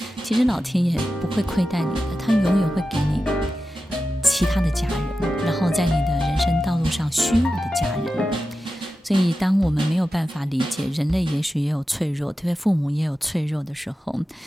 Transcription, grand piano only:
0.96 D#3 A#3 C4 G4
1.51 A#4
1.78 D#3 A#3 C4 G4
2.29 D5
2.45 D#3 A3 D4 G4 D#5
2.79 G5
2.96 A5
3.26 D#3 A3 D4 G4 D#5
3.92 D#5
4.24 C#5
4.43 D5
4.74 F4
4.91 G#4
5.22 D3 G#3 C4 G4 C5
5.43 D5
5.72 D#5
5.91 F5
6.21 G5
6.39 F5
7.18 D#3 A3 C4 F4
7.45 A#5
7.53 A5
7.58 G5
7.72 F5
7.84 D#5
7.95 G4
8.06 C5
8.17 D3 G#3 C4 G#4 D#5

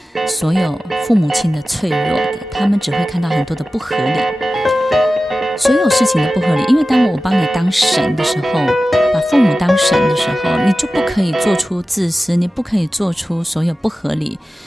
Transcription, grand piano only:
4.65 C5
4.92 D#5
5.65 C#5
5.91 C5
8.68 B4
8.93 D#5
9.69 C#5
9.93 B4

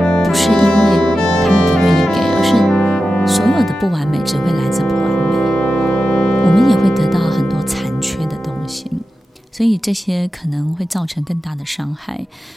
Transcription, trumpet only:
0.00 D4
0.29 E4
1.17 A4
1.46 G4
1.76 F4
2.07 E4
2.68 D4
3.01 D4
4.01 C4

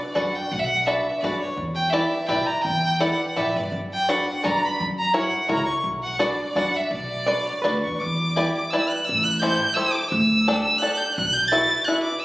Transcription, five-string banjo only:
0.15 D4 F#4 B4 D5
0.87 D4 F#4 B4 D5
1.24 D4 F#4 B4 D5
1.93 E4 G4 B4 D5
2.28 E4 G4 B4 D5
3.00 E4 G4 B4 D5
3.36 E4 G4 B4 D5
4.09 D4 F#4 B4 D5
4.44 D4 F#4 B4 D5
5.14 E4 F#4 A#4 C#5
5.49 E4 F#4 A#4 C#5
6.19 D4 F#4 B4 D5
6.56 D4 F#4 B4 D5
7.27 D4 F#4 B4 D5
7.64 D4 F#4 B4 D5
8.36 E4 G4 B4 D5
8.73 E4 G4 B4 D5
9.42 E4 G4 A4 C5
9.76 E4 G4 A4 C5
10.48 D4 G4 A4 D5
10.82 D4 G4 A4 D5
11.52 E4 F#4 B4 E5
11.88 E4 F#4 B4 E5

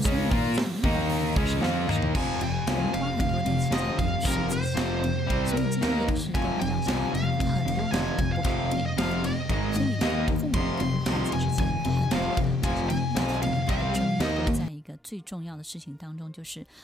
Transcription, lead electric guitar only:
2.16 G#5
2.43 G#5
2.94 F5
3.20 F5
3.73 D#5
3.99 F5
4.27 A#4
4.53 C5
5.55 A#4
6.35 G#5
6.60 G#5
7.14 F5
7.79 F5
7.91 G#5
8.32 F5
8.46 F5
8.86 D#5
8.98 F5
9.26 D#5
10.54 C6
10.80 C6
11.33 G#5
11.60 G#5
12.14 F5
12.64 G#5
12.89 G#5
13.42 F5
13.71 F5
14.22 D#5

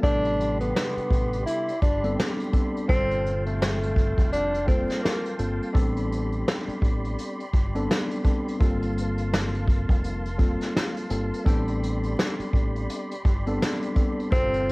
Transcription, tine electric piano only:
0.02 C3 G3 B3 D4 A4
2.03 G3 B3 C4 D4 A4
2.52 G3 B3 C4 D4 A4
2.88 A#2 G3 C4 F4 A4
4.66 G3 A#3 C4 F4 A4
5.38 G3 A#3 C4 F4 A4
5.73 G3 B3 C4 D4 A4
7.75 G3 B3 C4 D4 A4
8.23 G3 B3 C4 D4 A4
8.59 G3 A#3 C4 F4 A4
10.38 G3 A#3 C4 F4 A4
11.09 G3 A#3 C4 F4 A4
11.45 G3 B3 C4 D4 A4
13.46 G3 B3 C4 D4 A4
13.95 G3 B3 C4 D4 A4
14.31 A#2 G3 C4 F4 A4

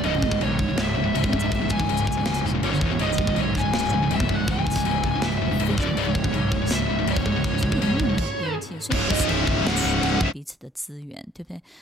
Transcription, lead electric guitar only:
0.05 D#5
0.43 C#5
0.81 E5
1.53 E5
1.71 G#5
2.64 C#5
3.01 D#5
3.41 C#5
3.58 G#5
4.15 E5
4.34 F#5
4.51 G#5
5.08 G#5
5.25 E5
5.80 D5
5.98 D5
6.09 C#5
6.73 E5
7.12 C#5
8.93 C#5
9.11 D#5
9.28 E5
9.66 F#5
10.22 E5

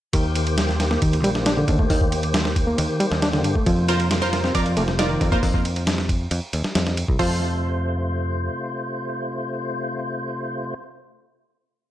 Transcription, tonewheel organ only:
0.14 D#3 A#3 G4 C5
3.66 C3 F4
7.19 C3 A3 F4 C5

